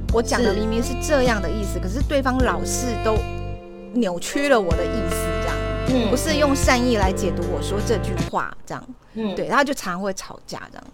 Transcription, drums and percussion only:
0, 0, Header, 1, 2, 480
1, 0, Start_track
1, 0, Key_signature, -1, "major"
1, 0, Tempo, 769231
1, 60, Time_signature, 6, 3, 24, 8
1, 5169, End_track
2, 0, Start_track
2, 0, Title_t, "Drums"
2, 54, Note_on_c, 9, 42, 68
2, 56, Note_on_c, 9, 36, 116
2, 116, Note_off_c, 9, 42, 0
2, 119, Note_off_c, 9, 36, 0
2, 301, Note_on_c, 9, 42, 43
2, 363, Note_off_c, 9, 42, 0
2, 534, Note_on_c, 9, 42, 74
2, 596, Note_off_c, 9, 42, 0
2, 779, Note_on_c, 9, 42, 67
2, 788, Note_on_c, 9, 38, 116
2, 841, Note_off_c, 9, 42, 0
2, 850, Note_off_c, 9, 38, 0
2, 1016, Note_on_c, 9, 42, 53
2, 1078, Note_off_c, 9, 42, 0
2, 1252, Note_on_c, 9, 36, 83
2, 1252, Note_on_c, 9, 42, 71
2, 1315, Note_off_c, 9, 36, 0
2, 1315, Note_off_c, 9, 42, 0
2, 1496, Note_on_c, 9, 36, 110
2, 1496, Note_on_c, 9, 42, 65
2, 1558, Note_off_c, 9, 36, 0
2, 1559, Note_off_c, 9, 42, 0
2, 1741, Note_on_c, 9, 42, 42
2, 1803, Note_off_c, 9, 42, 0
2, 1973, Note_on_c, 9, 36, 87
2, 1973, Note_on_c, 9, 42, 73
2, 2035, Note_off_c, 9, 36, 0
2, 2035, Note_off_c, 9, 42, 0
2, 2939, Note_on_c, 9, 36, 127
2, 2939, Note_on_c, 9, 42, 81
2, 3001, Note_off_c, 9, 42, 0
2, 3002, Note_off_c, 9, 36, 0
2, 3183, Note_on_c, 9, 42, 48
2, 3246, Note_off_c, 9, 42, 0
2, 3418, Note_on_c, 9, 42, 83
2, 3481, Note_off_c, 9, 42, 0
2, 3659, Note_on_c, 9, 42, 71
2, 3668, Note_on_c, 9, 38, 114
2, 3721, Note_off_c, 9, 42, 0
2, 3730, Note_off_c, 9, 38, 0
2, 3898, Note_on_c, 9, 42, 61
2, 3961, Note_off_c, 9, 42, 0
2, 4137, Note_on_c, 9, 36, 101
2, 4138, Note_on_c, 9, 42, 80
2, 4199, Note_off_c, 9, 36, 0
2, 4200, Note_off_c, 9, 42, 0
2, 4382, Note_on_c, 9, 36, 127
2, 4383, Note_on_c, 9, 42, 83
2, 4445, Note_off_c, 9, 36, 0
2, 4445, Note_off_c, 9, 42, 0
2, 4630, Note_on_c, 9, 42, 48
2, 4692, Note_off_c, 9, 42, 0
2, 4865, Note_on_c, 9, 42, 79
2, 4928, Note_off_c, 9, 42, 0
2, 5106, Note_on_c, 9, 42, 79
2, 5115, Note_on_c, 9, 38, 127
2, 5168, Note_off_c, 9, 42, 0
2, 5169, Note_off_c, 9, 38, 0
2, 5169, End_track
0, 0, End_of_file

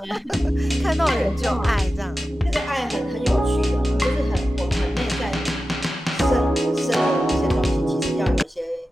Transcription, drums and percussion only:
0, 0, Header, 1, 2, 480
1, 0, Start_track
1, 0, Key_signature, 4, "minor"
1, 0, Tempo, 731707
1, 224, Time_signature, 4, 2, 24, 8
1, 5527, End_track
2, 0, Start_track
2, 0, Title_t, "Drums"
2, 220, Note_on_c, 9, 42, 63
2, 223, Note_on_c, 9, 36, 86
2, 285, Note_off_c, 9, 42, 0
2, 288, Note_off_c, 9, 36, 0
2, 462, Note_on_c, 9, 42, 62
2, 528, Note_off_c, 9, 42, 0
2, 604, Note_on_c, 9, 42, 28
2, 669, Note_off_c, 9, 42, 0
2, 699, Note_on_c, 9, 42, 52
2, 714, Note_on_c, 9, 37, 91
2, 765, Note_off_c, 9, 42, 0
2, 779, Note_off_c, 9, 37, 0
2, 942, Note_on_c, 9, 42, 47
2, 1007, Note_off_c, 9, 42, 0
2, 1079, Note_on_c, 9, 42, 27
2, 1080, Note_on_c, 9, 36, 73
2, 1145, Note_off_c, 9, 42, 0
2, 1146, Note_off_c, 9, 36, 0
2, 1168, Note_on_c, 9, 36, 70
2, 1176, Note_on_c, 9, 42, 65
2, 1233, Note_off_c, 9, 36, 0
2, 1241, Note_off_c, 9, 42, 0
2, 1422, Note_on_c, 9, 42, 53
2, 1488, Note_off_c, 9, 42, 0
2, 1581, Note_on_c, 9, 36, 77
2, 1646, Note_off_c, 9, 36, 0
2, 1659, Note_on_c, 9, 42, 56
2, 1678, Note_on_c, 9, 37, 88
2, 1724, Note_off_c, 9, 42, 0
2, 1743, Note_off_c, 9, 37, 0
2, 1904, Note_on_c, 9, 42, 55
2, 1969, Note_off_c, 9, 42, 0
2, 2141, Note_on_c, 9, 42, 66
2, 2145, Note_on_c, 9, 36, 92
2, 2206, Note_off_c, 9, 42, 0
2, 2210, Note_off_c, 9, 36, 0
2, 2384, Note_on_c, 9, 42, 63
2, 2450, Note_off_c, 9, 42, 0
2, 2524, Note_on_c, 9, 42, 29
2, 2590, Note_off_c, 9, 42, 0
2, 2623, Note_on_c, 9, 42, 54
2, 2637, Note_on_c, 9, 37, 94
2, 2688, Note_off_c, 9, 42, 0
2, 2703, Note_off_c, 9, 37, 0
2, 2854, Note_on_c, 9, 36, 72
2, 2864, Note_on_c, 9, 42, 49
2, 2920, Note_off_c, 9, 36, 0
2, 2930, Note_off_c, 9, 42, 0
2, 3004, Note_on_c, 9, 42, 28
2, 3069, Note_off_c, 9, 42, 0
2, 3090, Note_on_c, 9, 36, 70
2, 3098, Note_on_c, 9, 42, 66
2, 3114, Note_on_c, 9, 38, 39
2, 3156, Note_off_c, 9, 36, 0
2, 3163, Note_off_c, 9, 42, 0
2, 3180, Note_off_c, 9, 38, 0
2, 3258, Note_on_c, 9, 38, 44
2, 3324, Note_off_c, 9, 38, 0
2, 3344, Note_on_c, 9, 42, 56
2, 3356, Note_on_c, 9, 38, 51
2, 3409, Note_off_c, 9, 42, 0
2, 3422, Note_off_c, 9, 38, 0
2, 3499, Note_on_c, 9, 38, 51
2, 3564, Note_off_c, 9, 38, 0
2, 3577, Note_on_c, 9, 42, 57
2, 3595, Note_on_c, 9, 38, 63
2, 3643, Note_off_c, 9, 42, 0
2, 3660, Note_off_c, 9, 38, 0
2, 3738, Note_on_c, 9, 38, 59
2, 3804, Note_off_c, 9, 38, 0
2, 3821, Note_on_c, 9, 42, 55
2, 3835, Note_on_c, 9, 38, 73
2, 3887, Note_off_c, 9, 42, 0
2, 3900, Note_off_c, 9, 38, 0
2, 3979, Note_on_c, 9, 38, 67
2, 4045, Note_off_c, 9, 38, 0
2, 4062, Note_on_c, 9, 42, 73
2, 4065, Note_on_c, 9, 36, 100
2, 4128, Note_off_c, 9, 42, 0
2, 4131, Note_off_c, 9, 36, 0
2, 4305, Note_on_c, 9, 42, 72
2, 4370, Note_off_c, 9, 42, 0
2, 4444, Note_on_c, 9, 42, 30
2, 4510, Note_off_c, 9, 42, 0
2, 4541, Note_on_c, 9, 42, 58
2, 4550, Note_on_c, 9, 26, 86
2, 4556, Note_on_c, 9, 38, 98
2, 4607, Note_off_c, 9, 42, 0
2, 4615, Note_off_c, 9, 26, 0
2, 4621, Note_off_c, 9, 38, 0
2, 4783, Note_on_c, 9, 42, 54
2, 4849, Note_off_c, 9, 42, 0
2, 4922, Note_on_c, 9, 36, 85
2, 4924, Note_on_c, 9, 42, 31
2, 4988, Note_off_c, 9, 36, 0
2, 4989, Note_off_c, 9, 42, 0
2, 5010, Note_on_c, 9, 36, 85
2, 5018, Note_on_c, 9, 42, 74
2, 5075, Note_off_c, 9, 36, 0
2, 5084, Note_off_c, 9, 42, 0
2, 5262, Note_on_c, 9, 42, 62
2, 5328, Note_off_c, 9, 42, 0
2, 5421, Note_on_c, 9, 36, 83
2, 5487, Note_off_c, 9, 36, 0
2, 5496, Note_on_c, 9, 42, 60
2, 5527, Note_off_c, 9, 42, 0
2, 5527, End_track
0, 0, End_of_file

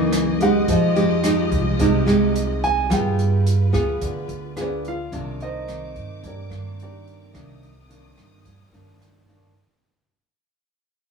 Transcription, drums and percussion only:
0, 0, Header, 1, 2, 480
1, 0, Start_track
1, 0, Key_signature, -3, "minor"
1, 0, Tempo, 555042
1, 588, Time_signature, 4, 2, 24, 8
1, 9606, End_track
2, 0, Start_track
2, 0, Title_t, "Drums"
2, 109, Note_on_c, 9, 37, 56
2, 109, Note_on_c, 9, 42, 42
2, 196, Note_off_c, 9, 37, 0
2, 196, Note_off_c, 9, 42, 0
2, 352, Note_on_c, 9, 42, 26
2, 438, Note_off_c, 9, 42, 0
2, 590, Note_on_c, 9, 36, 56
2, 591, Note_on_c, 9, 42, 40
2, 676, Note_off_c, 9, 36, 0
2, 677, Note_off_c, 9, 42, 0
2, 834, Note_on_c, 9, 42, 25
2, 920, Note_off_c, 9, 42, 0
2, 1070, Note_on_c, 9, 37, 59
2, 1070, Note_on_c, 9, 42, 44
2, 1157, Note_off_c, 9, 37, 0
2, 1157, Note_off_c, 9, 42, 0
2, 1310, Note_on_c, 9, 36, 53
2, 1312, Note_on_c, 9, 42, 24
2, 1396, Note_off_c, 9, 36, 0
2, 1399, Note_off_c, 9, 42, 0
2, 1550, Note_on_c, 9, 36, 57
2, 1552, Note_on_c, 9, 42, 39
2, 1637, Note_off_c, 9, 36, 0
2, 1639, Note_off_c, 9, 42, 0
2, 1796, Note_on_c, 9, 37, 55
2, 1796, Note_on_c, 9, 42, 27
2, 1882, Note_off_c, 9, 37, 0
2, 1882, Note_off_c, 9, 42, 0
2, 2037, Note_on_c, 9, 42, 41
2, 2124, Note_off_c, 9, 42, 0
2, 2280, Note_on_c, 9, 42, 24
2, 2367, Note_off_c, 9, 42, 0
2, 2514, Note_on_c, 9, 36, 62
2, 2519, Note_on_c, 9, 37, 59
2, 2519, Note_on_c, 9, 42, 46
2, 2600, Note_off_c, 9, 36, 0
2, 2606, Note_off_c, 9, 37, 0
2, 2606, Note_off_c, 9, 42, 0
2, 2758, Note_on_c, 9, 42, 25
2, 2844, Note_off_c, 9, 42, 0
2, 2997, Note_on_c, 9, 42, 46
2, 3083, Note_off_c, 9, 42, 0
2, 3233, Note_on_c, 9, 36, 53
2, 3236, Note_on_c, 9, 37, 52
2, 3236, Note_on_c, 9, 42, 29
2, 3319, Note_off_c, 9, 36, 0
2, 3322, Note_off_c, 9, 37, 0
2, 3322, Note_off_c, 9, 42, 0
2, 3472, Note_on_c, 9, 36, 56
2, 3472, Note_on_c, 9, 42, 46
2, 3558, Note_off_c, 9, 36, 0
2, 3558, Note_off_c, 9, 42, 0
2, 3709, Note_on_c, 9, 42, 29
2, 3796, Note_off_c, 9, 42, 0
2, 3950, Note_on_c, 9, 37, 57
2, 3950, Note_on_c, 9, 42, 44
2, 4036, Note_off_c, 9, 37, 0
2, 4036, Note_off_c, 9, 42, 0
2, 4192, Note_on_c, 9, 42, 27
2, 4278, Note_off_c, 9, 42, 0
2, 4431, Note_on_c, 9, 36, 61
2, 4432, Note_on_c, 9, 42, 44
2, 4517, Note_off_c, 9, 36, 0
2, 4518, Note_off_c, 9, 42, 0
2, 4673, Note_on_c, 9, 42, 28
2, 4760, Note_off_c, 9, 42, 0
2, 4916, Note_on_c, 9, 37, 58
2, 4916, Note_on_c, 9, 42, 41
2, 5002, Note_off_c, 9, 37, 0
2, 5002, Note_off_c, 9, 42, 0
2, 5152, Note_on_c, 9, 36, 51
2, 5152, Note_on_c, 9, 42, 27
2, 5238, Note_off_c, 9, 36, 0
2, 5239, Note_off_c, 9, 42, 0
2, 5392, Note_on_c, 9, 36, 58
2, 5394, Note_on_c, 9, 42, 42
2, 5479, Note_off_c, 9, 36, 0
2, 5480, Note_off_c, 9, 42, 0
2, 5634, Note_on_c, 9, 37, 62
2, 5634, Note_on_c, 9, 42, 26
2, 5721, Note_off_c, 9, 37, 0
2, 5721, Note_off_c, 9, 42, 0
2, 5877, Note_on_c, 9, 42, 38
2, 5964, Note_off_c, 9, 42, 0
2, 6119, Note_on_c, 9, 42, 26
2, 6205, Note_off_c, 9, 42, 0
2, 6354, Note_on_c, 9, 36, 61
2, 6354, Note_on_c, 9, 37, 59
2, 6354, Note_on_c, 9, 42, 41
2, 6440, Note_off_c, 9, 36, 0
2, 6441, Note_off_c, 9, 37, 0
2, 6441, Note_off_c, 9, 42, 0
2, 6598, Note_on_c, 9, 42, 28
2, 6685, Note_off_c, 9, 42, 0
2, 6837, Note_on_c, 9, 42, 46
2, 6923, Note_off_c, 9, 42, 0
2, 7071, Note_on_c, 9, 37, 58
2, 7071, Note_on_c, 9, 42, 29
2, 7158, Note_off_c, 9, 37, 0
2, 7158, Note_off_c, 9, 42, 0
2, 7311, Note_on_c, 9, 36, 57
2, 7311, Note_on_c, 9, 42, 43
2, 7397, Note_off_c, 9, 36, 0
2, 7398, Note_off_c, 9, 42, 0
2, 7556, Note_on_c, 9, 42, 29
2, 7642, Note_off_c, 9, 42, 0
2, 7797, Note_on_c, 9, 37, 56
2, 7797, Note_on_c, 9, 42, 42
2, 7883, Note_off_c, 9, 37, 0
2, 7883, Note_off_c, 9, 42, 0
2, 8039, Note_on_c, 9, 42, 27
2, 8125, Note_off_c, 9, 42, 0
2, 9606, End_track
0, 0, End_of_file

